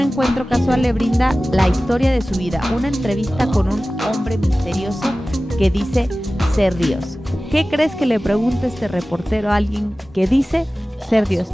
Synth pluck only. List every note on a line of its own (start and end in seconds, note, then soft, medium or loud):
0.00 0.22 G3 medium
0.22 0.39 A#3 medium
0.53 0.63 C4 medium
0.70 0.98 A#4 medium
1.00 1.12 C4 loud
1.30 1.58 C4 medium
1.60 1.72 A#4 medium
1.72 1.83 C4 medium
2.03 2.19 C4 medium
2.33 2.61 G3 medium
2.63 2.80 A#3 medium
2.93 3.03 C4 medium
3.11 3.39 A#4 medium
3.41 3.52 C4 loud
3.70 3.99 C4 medium
4.01 4.12 A#4 medium
4.14 4.23 C4 medium
4.43 4.60 C4 medium
4.73 5.02 G3 medium
5.03 5.20 A#3 medium
5.33 5.43 C4 medium
5.51 5.79 A#4 medium
5.80 5.92 C4 medium
6.10 6.21 G4 medium
6.41 6.52 D#4 medium
6.53 6.70 C5 medium
6.83 7.11 C4 medium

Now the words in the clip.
encuentro casual le brinda la historia de su vida, una entrevista con un hombre misterioso que dice ser Dios. ¿Qué crees que le pregunta este reportero a alguien que dice ser Dios?